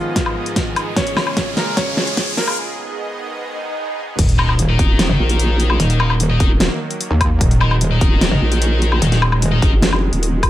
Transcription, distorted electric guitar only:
4.39 4.50 D#4 medium
4.39 4.50 A#4 medium
4.39 4.50 D#5 loud
4.69 5.97 D#4 medium
4.69 5.98 A#4 medium
4.69 5.98 D#5 loud
6.00 6.11 D#4 medium
6.00 6.11 A#4 medium
6.00 6.11 D#5 medium
6.30 6.49 D#4 medium
6.30 6.49 A#4 medium
6.30 6.49 D#5 medium
7.61 7.73 D#4 medium
7.61 7.73 A#4 medium
7.61 7.73 D#5 loud
7.91 9.20 D#4 medium
7.91 9.20 A#4 medium
7.91 9.20 D#5 medium
9.52 9.71 D#4 medium
9.52 9.71 A#4 medium
9.52 9.71 D#5 medium

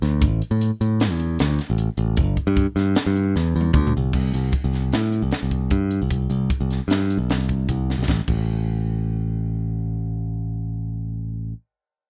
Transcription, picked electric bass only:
0.02 0.24 D2 medium
0.22 0.41 A1 loud
0.51 0.70 A2 medium
0.81 1.11 A2 medium
1.11 1.38 E2 medium
1.40 1.59 D2 medium
1.70 1.88 A1 medium
1.98 2.19 A1 medium
2.17 2.36 G1 loud
2.47 2.66 G2 loud
2.76 2.95 G2 medium
3.06 3.34 G2 medium
3.36 3.54 E2 medium
3.56 3.73 E2 medium
3.74 3.92 D2 medium
3.97 4.13 C2 medium
4.14 4.33 C2 medium
4.34 4.53 C2 medium
4.64 4.92 C2 medium
4.93 5.21 A2 medium
5.22 5.32 C2 medium
5.43 5.70 C2 medium
5.71 5.99 G2 medium
6.02 6.29 C2 medium
6.30 6.49 C2 medium
6.60 6.79 C2 medium
6.88 7.17 G2 medium
7.17 7.38 B1 medium
7.38 7.67 C2 medium
7.69 7.97 C2 medium
7.98 8.08 B1 medium
8.08 8.20 A1 medium
8.28 11.52 A1 medium

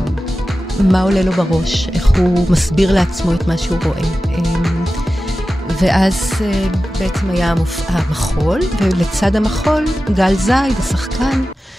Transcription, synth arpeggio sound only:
0.07 0.14 D4 medium
0.18 0.25 B4 medium
0.28 0.38 F5 medium
0.38 0.48 B4 loud
0.49 0.53 B4 medium
0.59 0.63 F4 medium
0.70 0.74 G#4 medium
0.80 0.84 E5 medium
0.90 1.00 E4 medium
1.01 1.08 B4 medium
1.11 1.18 F4 loud
1.22 1.29 F4 medium
1.32 1.39 F4 medium
1.43 1.47 E4 medium
1.53 1.60 E4 medium
1.63 1.70 F4 medium
1.74 1.78 E4 medium
1.84 1.88 G#4 medium
1.95 2.04 F5 medium
2.05 2.15 G#4 loud
2.15 2.22 F4 medium
2.26 2.30 F4 medium
2.36 2.43 E4 loud
2.47 2.54 D4 medium
2.57 2.67 E4 medium
2.68 2.72 G#4 medium
2.78 2.88 F5 medium
2.88 2.98 B4 loud
2.99 3.06 F4 medium
3.09 3.13 F4 medium
3.20 3.24 E4 loud
3.30 3.37 D4 loud
3.40 3.47 D4 medium
3.51 3.58 B4 medium
3.61 3.71 F5 medium
3.72 3.81 B4 loud
3.82 3.86 B4 medium
3.93 3.97 F4 medium
4.03 4.07 G#4 medium
4.13 4.18 E5 medium
4.24 4.34 E4 medium
4.34 4.41 B4 medium
4.45 4.54 F5 medium
4.55 4.65 B4 loud
4.65 4.72 G#4 medium
4.76 4.80 F4 medium
4.86 4.90 G#4 medium
4.97 5.04 D4 medium
5.07 5.11 E4 medium
5.17 5.22 G#4 medium
5.28 5.38 F5 medium
5.38 5.48 G#4 loud
5.49 5.56 F4 medium
5.59 5.63 F4 medium
5.70 5.77 E4 loud
5.80 5.87 D4 medium
5.90 6.00 E4 medium
6.01 6.05 G#4 medium
6.11 6.21 F5 medium
6.22 6.32 B4 loud
6.32 6.39 F4 medium
6.42 6.47 F4 medium
6.53 6.57 E4 loud
6.63 6.70 D4 loud
6.74 6.81 D4 medium
6.84 6.91 B4 medium
6.95 7.04 F5 medium
7.05 7.14 B4 loud
7.15 7.20 B4 medium
7.26 7.30 F4 medium
7.36 7.40 G#4 medium
7.47 7.51 E5 medium
7.57 7.67 E4 medium
7.67 7.75 B4 medium
7.78 7.87 E4 loud
7.88 7.95 E4 medium
7.99 8.06 E4 medium
8.09 8.16 B4 medium
8.20 8.29 E4 medium
8.30 8.37 E4 medium
8.40 8.45 E4 medium
8.51 8.55 G#4 medium
8.61 8.71 F5 medium
8.72 8.82 G#4 loud
8.82 8.89 F4 medium
8.92 8.97 F4 medium
9.03 9.10 E4 loud
9.13 9.20 D4 medium
9.24 9.34 E4 medium
9.34 9.38 G#4 medium
9.45 9.54 F5 medium
9.55 9.65 B4 loud
9.65 9.72 F4 medium
9.76 9.80 F4 medium
9.86 9.90 E4 loud
9.97 10.04 D4 loud
10.07 10.14 D4 medium
10.17 10.25 B4 medium
10.28 10.38 F5 medium
10.38 10.48 E5 medium
10.49 10.53 B4 medium
10.59 10.63 F4 medium
10.70 10.74 G#4 medium
10.80 10.84 E5 medium
10.90 11.00 E4 medium
11.01 11.08 B4 medium
11.11 11.21 F5 medium
11.22 11.32 B4 loud
11.32 11.39 G#4 medium
11.43 11.47 F4 medium

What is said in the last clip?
מה עולה לו בראש, איך הוא מסביר לעצמו את מה שהוא רואה. אה, ואז uh, בעצם היה המופ... המחול, ולצד המחול, גל זייד, השחקן,